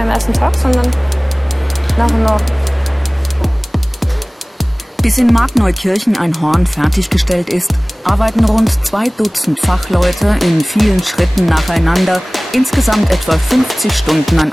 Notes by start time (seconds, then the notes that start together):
Already playing: G#1
0.15 closed hi-hat
0.21 closed hi-hat
0.35 C#2, closed hi-hat
0.54 closed hi-hat
0.73 closed hi-hat
0.84 closed hi-hat
0.93 closed hi-hat
1.12 closed hi-hat
1.31 closed hi-hat
1.51 closed hi-hat
1.70 closed hi-hat
1.75 closed hi-hat
1.89 C#2, closed hi-hat
2.09 closed hi-hat
2.28 closed hi-hat
2.39 closed hi-hat
2.48 closed hi-hat
2.67 closed hi-hat
2.86 closed hi-hat
3.06 closed hi-hat
3.25 closed hi-hat
3.30 closed hi-hat
3.44 kick, closed hi-hat
3.64 closed hi-hat
3.74 kick
3.83 closed hi-hat
3.94 closed hi-hat
4.02 kick, closed hi-hat
4.22 closed hi-hat
4.41 closed hi-hat
4.60 kick, closed hi-hat
4.80 closed hi-hat
4.99 kick, closed hi-hat
5.18 closed hi-hat
5.29 kick
5.38 closed hi-hat
5.49 closed hi-hat
5.57 kick, closed hi-hat
5.76 closed hi-hat
5.96 closed hi-hat
6.15 closed hi-hat
6.34 closed hi-hat
6.54 kick, closed hi-hat
6.73 closed hi-hat
6.84 kick
6.92 closed hi-hat
7.03 closed hi-hat
7.12 kick, closed hi-hat
7.31 closed hi-hat
7.51 closed hi-hat
7.70 kick, closed hi-hat
7.89 closed hi-hat
8.09 kick, closed hi-hat
8.28 closed hi-hat
8.39 kick
8.47 closed hi-hat
8.58 closed hi-hat
8.67 kick, closed hi-hat
8.86 closed hi-hat
9.06 closed hi-hat
9.25 closed hi-hat
9.44 closed hi-hat
9.63 kick, snare, closed hi-hat
9.83 closed hi-hat
9.94 kick
10.02 snare, closed hi-hat
10.13 closed hi-hat
10.21 kick, closed hi-hat
10.41 snare, closed hi-hat
10.60 closed hi-hat
10.80 kick, snare, closed hi-hat
10.99 closed hi-hat
11.18 kick, snare, closed hi-hat
11.38 closed hi-hat
11.48 kick
11.57 snare, closed hi-hat
11.68 closed hi-hat
11.76 kick, closed hi-hat
11.96 snare, closed hi-hat
12.15 closed hi-hat
12.34 snare, closed hi-hat
12.54 closed hi-hat
12.73 kick, snare, closed hi-hat
12.92 snare, closed hi-hat
13.03 kick
13.12 snare, closed hi-hat
13.23 closed hi-hat
13.31 kick, snare, closed hi-hat
13.51 snare, closed hi-hat
13.70 snare, closed hi-hat
13.89 kick, snare, closed hi-hat
14.09 snare, closed hi-hat
14.28 kick, snare, closed hi-hat
14.39 snare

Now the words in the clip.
am ersten Tag, sondern nach und nach. Bis in Markneukirchen ein Horn fertiggestellt ist, arbeiten rund zwei Dutzend Fachleute in vielen Schritten nacheinander, insgesamt etwa 50 Stunden an